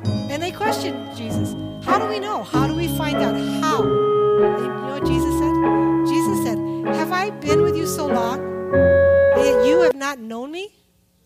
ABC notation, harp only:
X:1
M:4/4
L:1/8
Q:1/4=97
K:C#m
V:1 name="Harp"
[G,,CEG]4 [G,,^B,DF]4 | C, G, G G, ^B,, G, G G, | C, C G C G, C G C | F,, A, c A, z G, c G, |]